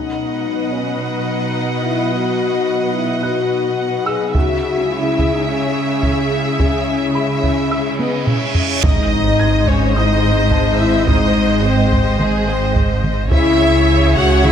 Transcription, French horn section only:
Already playing: D#4
0.71 C#4
0.99 D#4
1.83 E4
2.12 F#4
2.94 E4
3.23 F#4
4.06 G#4
4.35 F#4
4.90 E4
5.33 D#4
5.46 C#4
6.59 C#4
7.99 B3
8.26 C#4
8.83 D#4
9.67 C#4
9.96 D#4
10.79 E4
11.08 D#4
11.64 C4
12.20 G#3
12.48 C4
13.32 E4
14.16 F#4
14.45 E4

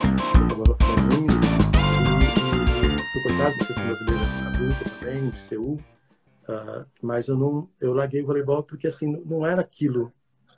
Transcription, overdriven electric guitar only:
0.03 muted overdriven electric guitar stroke
0.18 A#3 D4 E4 C5
0.35 muted overdriven electric guitar stroke
0.50 muted overdriven electric guitar stroke
0.81 A#3 D4 E4 C5
0.97 muted overdriven electric guitar stroke
1.12 muted overdriven electric guitar stroke
1.42 A#3 D4 E4 D5
1.60 muted overdriven electric guitar stroke
1.73 A#3 F4 A4 C5
2.05 muted overdriven electric guitar stroke
2.22 A#3 F4 A4 D5
2.36 A#3 F4 A4 C5
2.53 muted overdriven electric guitar stroke
2.67 A#3 F4 A4 D5
2.84 muted overdriven electric guitar stroke
2.98 muted overdriven electric guitar stroke
3.29 A#3 F4 A4 C5
3.46 muted overdriven electric guitar stroke
3.60 muted overdriven electric guitar stroke
3.77 muted overdriven electric guitar stroke
4.07 A#3 F4 A4 C5
4.22 A#3 E4 G4 D5
4.54 muted overdriven electric guitar stroke
4.70 A#3 E4 G4 D5
4.84 A#3 E4 G4 D5
5.01 muted overdriven electric guitar stroke
5.16 A#3 E4 G4 D5
5.32 muted overdriven electric guitar stroke
5.48 muted overdriven electric guitar stroke
5.78 A#3 E4 G4 D5
5.95 muted overdriven electric guitar stroke
6.10 muted overdriven electric guitar stroke
6.40 A#3 E4 G4 E5
6.57 muted overdriven electric guitar stroke

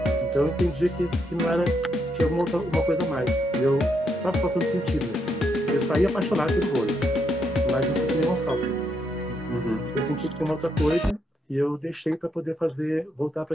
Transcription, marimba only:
0.06 C#5
1.67 B4
2.20 A#4
2.74 C#5
3.27 C#5
3.81 D#5
4.34 C#5
4.61 A#4
5.42 G#4
5.68 A#4
5.95 A#4
6.49 G#4
7.02 C#5
7.56 C#5
7.96 A#4
8.09 B4
8.49 F#4

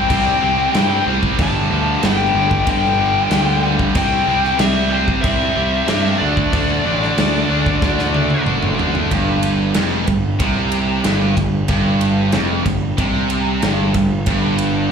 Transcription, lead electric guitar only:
0.09 G5
1.42 A5
2.07 G5
2.71 G5
3.97 G5
4.59 E5
4.89 C5
5.21 E5
6.18 D5

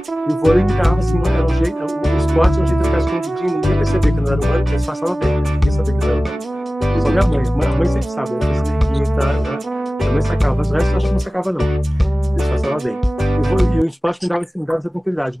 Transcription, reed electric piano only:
0.44 G4 B4 D5
1.24 G4 B4 D5
2.03 F#4 A4 D5
2.68 A4 D5
2.83 F#4 A4 D5
3.63 G4 B4 D5
4.42 G4 B4 D5
5.22 F#4 A4 D5
5.86 A4 D5
6.02 F#4 A4 D5
6.81 G4 B4 D5
7.61 G4 B4 D5
7.84 G4 B4 D5
8.40 F#4 A4 D5
9.20 F#4 A4 D5
10.00 G4 B4 D5
10.79 G4 B4 D5
11.03 G4 B4 D5
11.59 F#4 A4 D5
12.39 F#4 A4 D5
13.18 G4 B4 D5

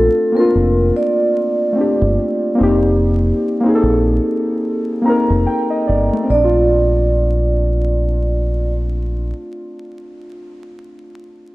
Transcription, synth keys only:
Already playing: A3 C4 D4 F4
0.32 A#3 C4
0.37 D4 F4
1.73 A3 C4
1.78 D4 G4
2.55 A#3 C4
2.60 D#4 G4
3.60 A#3 C4
3.66 D#4 G#4
3.75 A4
5.02 A#3 C4 A#5
5.07 D#4 A#4
5.47 G5
5.70 D#5
5.87 D5
6.13 A3
6.23 C4
6.34 D4
6.44 F4

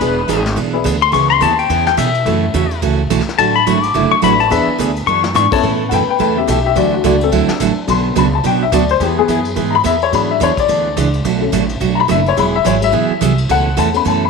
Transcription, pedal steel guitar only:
Already playing: B4
1.02 C6
1.13 C#6
1.30 C6
1.42 A5
1.59 G5
1.87 G5
1.98 E5
3.39 A5
3.56 B5
3.67 C#6
3.83 D6
4.12 C#6
4.24 B5
4.40 A5
4.52 E5
5.07 C#6
5.36 C#6
5.53 A5

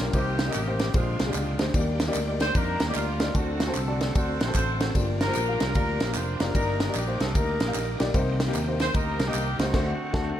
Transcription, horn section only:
Already playing: A#3 D4 F4
0.12 A#3 D#4 G4
0.53 A#3 D#4 G4
0.94 G#3 D4 F4
1.34 G#3 D4 F4
2.42 C5
2.56 D4 G4 A#4
2.89 G4
2.95 A#3 D4 F4
3.35 A3 C4 F#4
3.76 C4 F#4 A4
4.16 F#4 A4 C5
4.41 C5
4.56 F#4 A4 C5
5.22 D4 F4 A#4
5.75 D4 F4 A#4
6.15 C5
6.40 A#4
6.55 D4 D#4 A#4
6.80 A#4
6.95 G4
7.20 A4
7.34 D4 D#4 A#4
8.81 C5
8.95 D#4 G4 A#4
9.27 A#3 D#4 G4
9.60 A3 C4 F#4

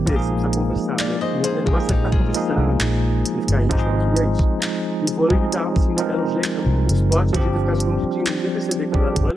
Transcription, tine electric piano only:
0.06 F3 G#3 A#3 D#4 G4
0.16 G#4
1.65 F3 G#3 A#3 D#4 G#4
2.33 F3 G#3 A#3 D#4 G#4
3.69 F3 G#3 C4 D#4 G4
3.79 G#4
5.28 F3 G#3 C4 D#4 G#4
5.96 F3 G#3 C4 D#4 A#4
7.33 F3 G3 C4 D4 G4
8.92 F3 G3 C4 D4 G4

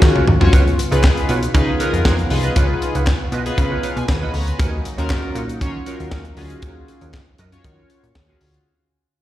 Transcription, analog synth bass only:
0.02 D#3
0.28 D#2
0.42 C2
0.53 C#2
0.92 C#2
1.29 B2
1.54 C#3
1.93 F2
2.05 F2
2.31 C2
2.56 C#2
2.95 C#2
3.32 B2
3.58 C#3
3.96 B2
4.08 D#2
4.33 D2
4.60 D#2
4.98 D#2
5.35 A#2
5.61 D#3
6.00 D#2
6.12 D#2
6.37 D2
6.63 D#2
7.01 D#2
7.39 F#2
7.64 D#3
8.03 A#2
8.15 D#2
8.41 D2

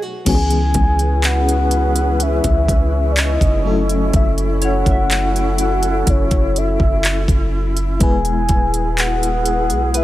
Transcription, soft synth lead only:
0.29 G#5
1.26 F#5
2.23 E5
3.12 D5
3.19 D#5
4.16 E5
4.64 F#5
5.61 F#5
6.09 C#5
6.58 E5
8.03 G#5
9.00 F#5
9.97 E5

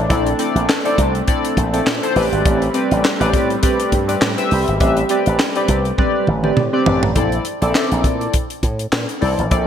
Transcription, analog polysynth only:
0.09 C4 E4 A4 D5
0.39 C4 E4 A4 D5
0.85 C4 E4 A4 D5
1.27 C4 E4 A4 D5
1.73 C4 E4 A4 D5
2.03 C4 E4 A4 C5
2.15 C4 G4 B4 D5
2.74 C4 G4 B4 D5
3.20 C4 G4 B4 D5
3.62 C4 G4 B4 D5
4.08 C4 G4 B4 D5
4.38 C4 G4 B4 E5
4.80 C4 G4 B4 E5
5.10 C4 G4 B4 D5
5.55 C4 G4 B4 D5
5.98 C4 G4 B4 D5
6.43 C4 G4 B4 D5
6.73 C4 G4 B4 D5
7.15 C4 E4 A4 D5
7.61 C4 E4 A4 D5
9.21 C4 E4 A4 D5
9.51 C4 E4 A4 D5

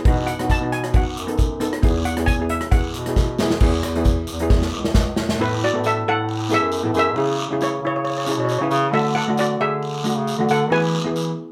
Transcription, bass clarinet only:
0.05 B2
0.39 B2
1.16 F#2
1.83 E2
2.17 E2
2.94 B2
3.61 E2
3.84 E2
4.29 E2
4.73 C#2
4.94 C#2
5.39 A2
5.73 A2
6.06 A2
6.62 F#2
6.84 A2
6.93 F#2
7.16 C#3
7.50 C#3
7.82 C#3
8.38 B2
8.60 C#3
8.70 C#3
8.93 D3
9.27 D3
9.59 D3
10.16 C#3
10.38 D3
10.49 D3
10.71 E3
11.05 E3

